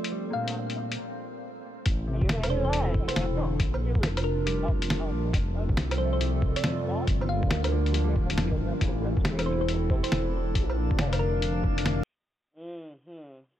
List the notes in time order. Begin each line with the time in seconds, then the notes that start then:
Already playing: F3 G3 A3 C4 F4 C5
0.04 closed hi-hat
0.11 G3 A#3 D4 A#4
0.30 A#2 A#3 F5
0.44 C4, closed hi-hat
0.70 closed hi-hat
0.92 closed hi-hat
1.85 A1 C4 E4 A4, kick, closed hi-hat
2.08 C3
2.21 E1, kick
2.29 snare, closed hi-hat
2.43 closed hi-hat, low woodblock
2.50 C5
2.65 C5
2.73 closed hi-hat
2.94 kick
3.08 C5, closed hi-hat
3.16 E1, snare, closed hi-hat
3.37 D3
3.59 A#1 D4 F4 A#4, kick, closed hi-hat
3.74 low woodblock
3.95 F1, kick
4.03 snare, closed hi-hat
4.17 closed hi-hat, low woodblock
4.24 A#4
4.46 G3, closed hi-hat
4.68 F1, kick
4.82 closed hi-hat
4.90 snare, closed hi-hat
5.12 A#1
5.33 F1 G3 A3 C4 F4 A4, kick, closed hi-hat
5.69 C2, kick
5.77 snare, closed hi-hat
5.91 closed hi-hat, low woodblock
5.98 F3 C5
6.13 C5
6.20 C3, closed hi-hat
6.42 kick
6.56 D5, closed hi-hat
6.63 F2, snare, closed hi-hat
7.07 G1 A#3 D4 A#4, kick, closed hi-hat
7.21 low woodblock
7.29 F5
7.43 D2, kick
7.51 snare, closed hi-hat
7.64 closed hi-hat, low woodblock
7.72 D3
7.86 closed hi-hat
7.92 F3, closed hi-hat
8.04 G3
8.16 D1, kick
8.30 closed hi-hat
8.38 F1 F3, snare, closed hi-hat
8.52 D2, kick
8.59 G1
8.81 A1 E3 C4 D4 E4 A4 D5, kick, closed hi-hat
9.17 E1, kick
9.25 snare, closed hi-hat
9.39 closed hi-hat, low woodblock
9.46 C5
9.61 C5
9.68 closed hi-hat
9.90 kick
10.03 C5, closed hi-hat
10.12 E1, snare, closed hi-hat
10.55 A#1 D4 A#4 F5, kick, closed hi-hat
10.70 low woodblock
10.91 F1, kick
10.99 C3 D3, snare, closed hi-hat
11.13 closed hi-hat, low woodblock
11.19 A#4
11.42 closed hi-hat
11.64 F1, kick
11.78 closed hi-hat
11.85 E3, snare, closed hi-hat